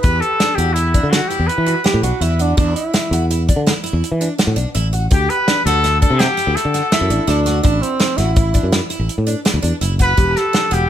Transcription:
0.03 E2 G4 B4, kick, closed hi-hat
0.21 A4, closed hi-hat
0.40 D4, snare, closed hi-hat
0.55 E2 F#4 G4, closed hi-hat
0.73 E4, closed hi-hat
0.94 D4, kick, closed hi-hat
1.03 D3
1.11 F#4, snare, closed hi-hat
1.28 E4 G4, closed hi-hat
1.39 E2
1.47 B4, closed hi-hat
1.58 E3
1.66 F#4, closed hi-hat
1.84 E4 G4, snare, closed hi-hat
1.94 A2
2.03 B1 D4 F#4, closed hi-hat
2.21 E2 E4, closed hi-hat
2.39 D4 F#4, closed hi-hat
2.57 E2 D4 E4, kick, closed hi-hat
2.76 E4, closed hi-hat
2.94 E4, snare, closed hi-hat
3.11 E2 F#4, closed hi-hat
3.31 E4, closed hi-hat
3.49 D4, kick, closed hi-hat
3.56 D3
3.67 E4, snare, closed hi-hat
3.84 E4, closed hi-hat
3.93 E2
4.04 closed hi-hat
4.12 E3
4.21 D4, closed hi-hat
4.39 F#4, snare, closed hi-hat
4.47 A2
4.56 B1 D4, closed hi-hat
4.75 A1 E4, closed hi-hat
4.93 F#4, closed hi-hat
5.11 D2 G4, kick, closed hi-hat
5.30 B4, closed hi-hat
5.48 D4, snare, closed hi-hat
5.66 D2 F#4 A4, snare, closed hi-hat
5.84 E4, snare, closed hi-hat
6.01 D4 A4, kick, closed hi-hat
6.10 C3
6.19 F#4 G4, snare, closed hi-hat
6.37 E4, closed hi-hat
6.47 D2
6.55 A4, snare, closed hi-hat
6.65 D3
6.74 F#4, snare, closed hi-hat
6.92 E4, snare, closed hi-hat
7.01 F#2
7.10 A1 D4, closed hi-hat
7.27 D2 D4 E4, snare, closed hi-hat
7.46 F#4, snare, closed hi-hat
7.63 A1 D4 E4, kick, closed hi-hat
7.82 C4, closed hi-hat
8.00 E4, snare, closed hi-hat
8.17 A1 E4 F#4, snare, closed hi-hat
8.36 E4, kick, closed hi-hat
8.54 D4, kick, closed hi-hat
8.63 F#2
8.72 E4, snare, closed hi-hat
8.90 E4, closed hi-hat
8.99 A1
9.09 closed hi-hat
9.18 A2
9.27 D4, closed hi-hat
9.45 E4, snare, closed hi-hat
9.54 D2
9.63 E2 D4, closed hi-hat
9.81 F#1 E4, closed hi-hat
9.99 F#4 B4, kick, closed hi-hat
10.17 E1 G4, kick, closed hi-hat
10.37 A4, snare, closed hi-hat
10.53 D4, snare, closed hi-hat
10.71 E1 F#4 G4, closed hi-hat

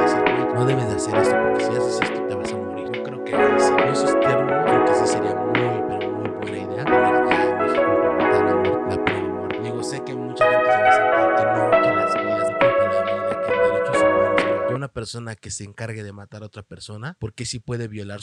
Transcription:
Already playing: E3 B3 D#4 F#4 G#4
0.26 finger snap, snare, closed hi-hat
0.69 closed hi-hat
1.12 A1 A2 A3 C#4, kick, closed hi-hat
1.17 F#4 A4
1.26 B4
1.59 closed hi-hat
2.02 finger snap, snare, closed hi-hat
2.45 kick, closed hi-hat
2.73 A1
2.94 closed hi-hat
3.33 G#1 C#3 A3 B3, kick, closed hi-hat
3.38 F#4 G#4
3.43 C#4
3.78 G#4 E5, finger snap, snare, closed hi-hat
4.07 E4 C#5
4.22 G#4 E5, closed hi-hat
4.49 D#1 A4 F#5, kick
4.65 E1 E3 B3 D#4, kick, closed hi-hat
4.70 F#4 G#4
5.10 kick, closed hi-hat
5.55 finger snap, snare, closed hi-hat
6.01 closed hi-hat
6.25 G#1, kick
6.42 B1, kick
6.47 closed hi-hat
6.86 E3 B3 D#4, kick, closed hi-hat
6.90 F#4 B4
7.31 B4 G#5, finger snap, snare, closed hi-hat
7.59 G#4 E5
7.75 E4 C#5, closed hi-hat
8.04 D#4 B4
8.18 E1 E3 B3 D#4, kick, closed hi-hat
8.23 F#4 G#4
8.65 closed hi-hat
9.07 finger snap, snare, closed hi-hat
9.51 kick, closed hi-hat
9.79 F#1
10.41 B4 D#5 G#5
10.68 F#5
10.85 G#4 E5 F#5
11.12 E4 C#5
11.56 D#4 B4
11.73 E1 D#3 F#3 G#3 E5, kick, closed hi-hat
12.16 kick, closed hi-hat, tambourine
12.61 C#5, finger snap, snare, closed hi-hat
13.05 closed hi-hat, tambourine
13.31 G#1, kick
13.48 B1 B4, kick
13.53 closed hi-hat
13.94 F#3 G#3 D#4 C#5, kick, closed hi-hat, tambourine
14.38 finger snap, snare, closed hi-hat

